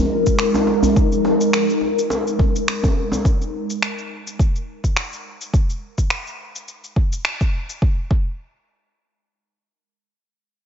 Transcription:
0.00 3.21 G#3 medium
0.00 3.21 D#4 medium
0.00 3.21 A#4 medium
0.26 kick medium
0.26 shaker medium
0.39 finger snap medium
0.39 shaker soft
0.54 djembe slap soft
0.54 djembe tone medium
0.54 shaker soft
0.67 djembe slap soft
0.82 djembe bass medium
0.82 shaker medium
0.96 kick loud
0.96 shaker soft
1.12 shaker soft
1.25 djembe slap medium
1.41 shaker medium
1.53 finger snap medium
1.53 shaker soft
1.70 shaker soft
1.81 djembe slap soft
1.99 shaker medium
2.10 djembe slap medium
2.10 shaker soft
2.27 shaker soft
2.39 kick medium
2.39 djembe tone medium
2.56 shaker medium
2.68 finger snap medium
2.68 shaker soft
2.83 kick medium
2.83 djembe tone medium
2.83 shaker soft
3.12 djembe slap soft
3.12 djembe tone soft
3.12 shaker medium
3.25 kick loud
3.25 shaker soft
3.42 shaker soft
3.70 shaker medium
3.82 finger snap medium
3.82 shaker soft
3.98 shaker soft
4.27 shaker medium
4.39 kick medium
4.39 shaker soft
4.56 shaker soft
4.84 kick medium
4.84 shaker medium
4.97 finger snap medium
4.97 shaker soft
5.13 shaker soft
5.41 shaker medium
5.54 kick loud
5.54 shaker soft
5.70 shaker soft
5.98 kick medium
5.98 shaker medium
6.10 finger snap medium
6.10 shaker soft
6.27 shaker soft
6.55 shaker medium
6.68 shaker soft
6.84 shaker soft
6.96 kick medium
7.12 shaker medium
7.25 finger snap medium
7.25 shaker soft
7.41 kick medium
7.41 shaker soft
7.70 shaker medium
7.82 kick loud
8.11 kick loud

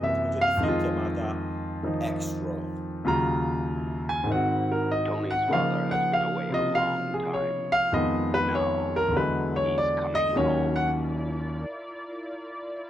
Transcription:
0.00 0.59 F#2 medium
0.00 0.65 C3 medium
0.00 0.61 E3 medium
0.00 0.63 A#3 medium
0.00 0.42 E5 medium
0.41 0.61 F5 loud
0.57 3.03 F2 medium
0.57 1.82 D#3 medium
0.63 3.07 G#3 medium
0.63 2.41 D#5 medium
0.68 3.05 F4 medium
1.83 3.05 D#3 soft
1.83 3.06 F3 soft
1.83 3.07 D#4 medium
3.05 4.27 D#2 medium
3.05 4.27 C#3 medium
3.05 4.27 F#3 medium
3.05 4.28 F4 medium
3.05 4.04 A#5 medium
4.09 4.28 G#5 medium
4.24 5.47 G#2 medium
4.24 5.49 D#3 medium
4.31 5.51 C4 medium
4.31 5.52 F#4 medium
4.31 4.69 F#5 medium
4.72 4.89 A#4 medium
4.91 5.29 D#5 medium
5.30 5.49 F#5 loud
5.48 7.92 C#3 medium
5.48 7.93 A#3 soft
5.48 7.94 D#4 soft
5.53 7.94 F3 medium
5.53 5.90 F5 medium
5.91 6.10 F#5 loud
6.13 6.51 F5 medium
6.49 7.92 C3 soft
6.49 7.93 F4 medium
6.54 6.72 D#5 medium
6.75 7.12 F5 loud
7.14 7.32 G#4 medium
7.34 7.72 C#5 medium
7.72 7.92 F5 loud
7.92 9.14 F2 medium
7.92 9.14 D#3 medium
7.92 9.14 G#3 medium
7.92 9.15 B3 medium
7.92 8.32 D#5 medium
8.34 8.53 B4 medium
8.55 8.93 C#5 medium
8.96 9.15 A#4 medium
9.08 10.33 E2 soft
9.08 10.34 D3 soft
9.15 10.35 F#3 soft
9.15 10.38 G#3 medium
9.15 9.54 B4 medium
9.56 9.75 C#5 medium
9.78 10.15 D5 medium
10.15 10.35 D#5 loud
10.35 11.67 D#2 medium
10.35 11.67 D#3 medium
10.35 11.67 F#3 medium
10.35 11.67 C#4 medium
10.35 10.75 C#5 medium
10.76 10.88 F#5 loud

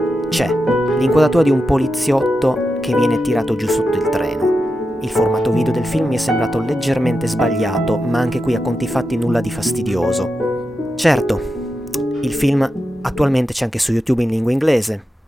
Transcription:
0.00 0.62 G#2 medium
0.00 0.31 E3 soft
0.00 0.15 B3 soft
0.00 0.69 E4 soft
0.00 0.48 G#4 medium
0.00 0.49 A4 medium
0.00 0.67 B4 medium
0.00 0.68 C#5 medium
0.31 0.67 E3 soft
0.49 0.67 A4 medium
0.67 2.90 B2 medium
0.67 0.85 B4 medium
0.88 1.05 G#4 medium
1.07 1.67 B3 soft
1.07 2.19 A4 medium
1.45 2.04 F#4 soft
1.82 2.42 D#4 soft
2.20 2.80 F#4 soft
2.20 2.57 B4 medium
2.56 2.93 B3 soft
2.56 2.93 C#5 medium
2.93 5.10 D3 medium
2.93 3.67 B4 medium
3.30 3.89 A3 soft
3.68 4.26 E4 soft
3.68 3.86 A4 medium
3.86 4.04 G#4 medium
4.04 4.62 D4 soft
4.04 4.40 A4 medium
4.42 5.00 E4 soft
4.42 5.14 F#4 medium
4.79 5.15 A3 soft
5.15 7.37 A2 medium
5.15 6.30 A4 medium
5.52 6.14 E3 soft
5.92 6.53 C#4 medium
6.29 6.89 E4 soft
6.29 7.40 F#5 medium
6.68 7.26 C#4 soft
7.04 7.40 E3 soft
7.39 9.59 G#2 medium
7.39 7.73 E5 medium
7.75 8.36 E3 soft
7.75 9.63 E5 medium
8.13 8.73 E4 soft
8.51 9.11 B3 soft
8.90 9.49 E4 soft
9.26 9.63 E3 soft
9.65 11.90 B2 soft
10.02 10.63 B3 soft
10.02 10.40 C#5 medium
10.40 11.01 F#4 soft
10.40 11.16 B4 medium
10.78 11.39 D#4 soft
11.15 11.78 F#4 soft
11.15 11.93 G#4 medium
11.55 11.94 B3 soft
11.94 13.36 D3 soft
11.94 12.73 G#4 soft
12.33 12.97 A3 soft
12.75 13.36 F#3 soft
12.75 13.36 F#4 soft
13.15 13.36 A3 soft

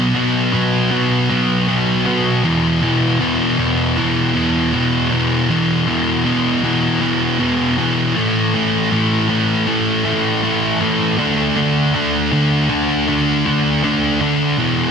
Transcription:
0.00 0.13 B2 medium
0.00 0.13 F#3 medium
0.00 0.15 B3 medium
0.14 0.51 B2 medium
0.14 0.52 F#3 medium
0.14 0.53 B3 medium
0.52 0.89 B2 medium
0.52 0.90 F#3 loud
0.52 0.91 B3 loud
0.91 1.28 B2 medium
0.91 1.29 F#3 medium
0.91 1.30 B3 medium
1.29 1.67 B2 medium
1.29 1.67 F#3 medium
1.29 1.68 B3 medium
1.68 2.04 B2 medium
1.68 2.05 F#3 medium
1.68 2.06 B3 loud
2.05 2.41 B2 medium
2.05 2.42 F#3 medium
2.05 5.56 B3 medium
2.43 2.81 E2 medium
2.43 2.81 B2 medium
2.43 2.82 E3 medium
2.82 3.19 E2 medium
2.82 3.19 B2 medium
2.82 3.20 E3 medium
3.19 3.57 E2 medium
3.19 3.57 B2 medium
3.19 3.58 E3 medium
3.58 3.96 E2 medium
3.58 3.96 B2 loud
3.58 3.97 E3 loud
3.97 4.34 E2 medium
3.97 4.34 B2 medium
3.97 4.35 E3 medium
4.35 4.72 E2 medium
4.35 4.72 B2 medium
4.35 4.74 E3 medium
4.73 5.09 E2 medium
4.73 5.10 B2 medium
4.73 5.11 E3 loud
5.10 5.49 E2 medium
5.10 5.49 B2 medium
5.10 5.50 E3 loud
5.50 5.86 E2 medium
5.50 5.87 B2 loud
5.50 5.87 E3 medium
5.87 6.24 E2 medium
5.87 6.24 B2 medium
5.87 6.26 E3 medium
6.25 6.62 E2 medium
6.25 6.63 B2 medium
6.25 6.64 E3 medium
6.63 7.00 E2 loud
6.63 7.00 B2 loud
6.63 7.02 E3 loud
7.01 7.38 E2 medium
7.01 7.38 B2 medium
7.01 7.40 E3 medium
7.39 7.76 E2 medium
7.39 7.77 B2 medium
7.39 7.78 E3 medium
7.77 8.12 E2 medium
7.77 8.13 B2 loud
7.77 8.16 E3 loud
8.15 8.52 A2 loud
8.15 8.53 E3 loud
8.15 8.54 A3 loud
8.54 8.90 A2 loud
8.54 8.92 E3 loud
8.54 8.92 A3 loud
8.91 9.28 A2 medium
8.91 9.29 E3 medium
8.91 9.29 A3 medium
9.29 9.65 A2 medium
9.29 9.66 E3 medium
9.29 9.67 A3 medium
9.67 10.03 A2 medium
9.67 10.04 E3 loud
9.67 10.04 A3 loud
10.04 10.41 A2 medium
10.04 10.43 E3 medium
10.04 10.43 A3 medium
10.43 10.79 A2 medium
10.43 10.80 E3 medium
10.43 10.80 A3 medium
10.80 11.15 A2 loud
10.80 11.18 E3 medium
10.80 11.16 A3 loud
11.18 11.55 D3 medium
11.18 11.55 A3 medium
11.18 11.56 D4 loud
11.56 11.93 D3 loud
11.56 11.93 A3 loud
11.56 11.94 D4 loud
11.94 12.31 D3 medium
11.94 12.31 A3 medium
11.94 12.31 D4 medium
12.32 12.68 D3 medium
12.32 12.68 A3 medium
12.32 12.69 D4 loud
12.69 13.06 D3 loud
12.69 13.07 A3 loud
12.69 13.07 D4 loud
13.07 13.44 D3 medium
13.07 13.45 A3 medium
13.07 13.45 D4 loud
13.45 13.82 D3 medium
13.45 13.82 A3 medium
13.45 13.83 D4 medium
13.83 14.20 D3 medium
13.83 14.20 A3 loud
13.83 14.20 D4 loud
14.21 14.56 D3 medium
14.21 14.56 A3 loud
14.21 14.56 D4 loud
14.59 14.90 E2 loud
14.59 14.90 B2 loud
14.59 14.90 E3 loud

